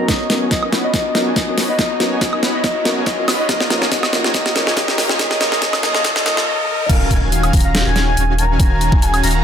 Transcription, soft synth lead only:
0.09 0.34 D#5 medium
0.51 0.70 D#5 medium
0.84 0.92 D#5 medium
0.94 1.19 D#5 loud
1.37 1.55 D#5 medium
1.69 1.77 D#5 medium
1.79 2.04 D#5 medium
2.22 2.40 D#5 medium
2.54 2.62 D#5 medium
2.64 2.89 D#5 loud
3.07 3.25 D#5 loud
3.39 3.48 D#5 medium
3.50 3.74 D#5 loud
3.92 4.17 D#5 loud
4.34 4.59 D#5 loud
4.77 5.02 D#5 loud
5.19 5.39 D#5 loud
5.40 5.60 D#5 loud
5.62 5.81 D#5 loud
5.83 6.03 D#5 loud
6.05 6.24 D#5 loud
6.25 6.45 D#5 loud
6.47 6.67 D#5 loud
6.68 6.88 D#5 loud
6.89 7.14 F5 loud
7.32 7.51 F5 loud
7.65 7.83 F5 loud
7.96 8.40 G#5 loud
8.38 8.51 A#5 medium
8.60 9.04 A#5 loud
9.02 9.21 G#5 loud
9.35 9.44 A#5 medium

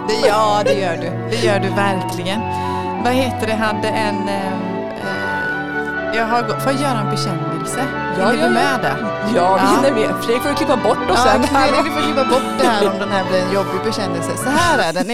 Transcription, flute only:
0.01 0.23 A5 soft
0.22 0.44 G5 soft
0.43 0.64 F#5 medium
0.65 0.87 C#5 soft
0.85 1.05 D5 soft
1.05 1.30 E5 medium
1.50 1.70 F#5 medium
1.70 2.10 A#5 medium
2.32 2.65 A5 medium
2.64 2.76 B5 medium
2.75 2.96 A5 medium
2.94 3.20 G5 medium
3.19 3.41 F#5 medium
3.42 3.48 E5 soft
3.66 4.78 A5 medium
5.02 6.33 F#6 soft
6.37 7.68 E6 soft
7.72 9.00 F#6 soft
9.02 11.63 D6 soft
11.69 12.71 E6 medium
13.02 13.73 D6 soft
13.71 14.43 C#6 soft
14.42 14.82 F#6 soft

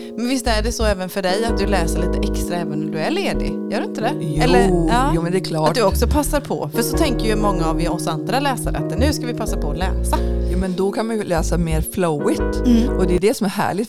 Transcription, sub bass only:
0.46 0.71 G#1 medium
0.80 0.92 A#1 loud
1.48 1.60 G#1 medium
1.63 2.43 G#1 loud
3.33 3.48 D#1 medium
4.36 5.16 D#1 loud
5.91 6.16 C#2 medium
6.25 6.37 D#1 loud
6.93 7.05 A#1 loud
7.09 7.89 D#1 loud
8.64 8.76 F#1 medium
8.98 9.10 D#2 loud
9.47 9.74 F#1 medium
9.81 10.61 A#1 loud
11.37 11.62 G#1 medium
11.71 11.82 A#1 loud
12.39 12.51 G#1 medium
12.54 13.18 G#1 loud

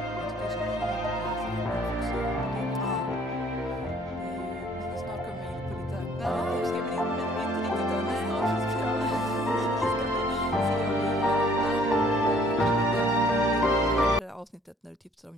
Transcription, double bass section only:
0.00 1.65 A1 medium
1.69 2.36 A#1 medium
2.37 3.07 C2 medium
3.08 3.82 C2 soft
3.83 6.04 F1 soft
6.25 8.37 F2 soft
8.41 9.79 A1 soft
9.82 10.52 F1 medium
10.52 11.92 G1 medium
11.92 12.59 A1 medium
12.60 14.19 A#1 medium

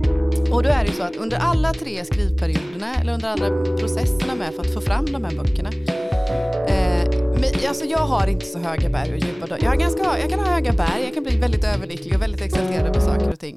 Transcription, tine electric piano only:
0.01 3.31 D#4 medium
0.01 3.32 E4 medium
0.05 3.33 G#4 medium
0.05 3.34 B4 medium
3.35 5.82 D4 medium
3.35 5.83 F#4 medium
3.39 5.84 G4 medium
3.39 5.85 B4 loud
5.88 6.12 B4 medium
5.88 6.12 E5 medium
6.13 6.28 C#5 medium
6.13 6.28 F#5 medium
6.29 6.54 B4 medium
6.29 6.53 E5 medium
6.54 6.70 A4 medium
6.54 6.94 D5 medium
6.67 9.56 D4 medium
6.67 9.57 F#4 medium
6.71 9.58 A4 medium
6.71 9.59 C#5 medium
9.59 12.48 D#4 medium
9.59 12.49 E4 medium
9.63 12.50 G#4 medium
9.63 12.51 B4 medium
12.53 12.93 F#3 medium
12.53 12.96 F#4 loud
12.53 12.78 C#5 medium
12.53 12.78 F#5 medium
12.80 12.93 G#4 medium
12.80 12.95 D#5 medium
12.94 13.32 G#3 medium
12.94 12.96 G#4 medium
12.94 13.20 G#4 medium
12.94 13.20 C#5 medium
13.21 13.32 F#4 medium
13.21 13.32 B4 medium

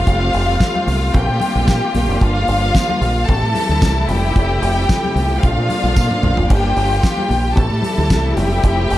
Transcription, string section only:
0.00 1.12 C3 medium
0.00 1.13 G3 medium
0.00 2.19 A3 medium
0.00 2.19 C4 medium
0.00 3.25 F4 medium
1.15 3.27 D3 medium
1.15 3.27 A#3 medium
2.22 3.28 F3 medium
2.22 4.07 G3 medium
3.28 6.47 C3 medium
3.28 4.08 E3 medium
3.28 6.47 A3 medium
3.28 5.41 E4 loud
4.09 7.53 F3 medium
4.09 5.42 G3 medium
5.43 7.55 A#3 medium
5.43 6.49 D4 medium
6.50 7.56 D3 medium
6.50 8.98 G3 medium
6.50 7.56 F4 medium
7.58 8.98 C3 medium
7.58 8.37 E3 medium
7.58 8.98 A3 medium
7.58 8.98 E4 loud
8.38 8.98 F3 medium

